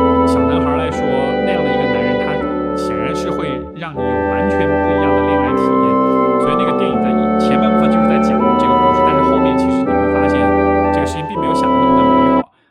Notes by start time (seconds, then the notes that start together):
Already playing: E2 A3 C4 A4 B5
0.38 A5
0.90 D2 G3 B3 B4 G5
2.41 D2 F#3 D4 A4
3.95 E2 G3 D4 G4 A5
4.98 B5
5.47 C2 G3 C4 A4 C6
6.21 B3
6.43 D6
6.68 A5
6.92 D2 F#3 A3 A4 F#5
7.90 G5
8.38 D#2 F#3 B3 A4 B5
9.13 C4
9.38 A5
9.85 E2 G3 D4 G4 G5
10.84 A5
11.34 D2 F#3 C4 E4 B5
12.39 A5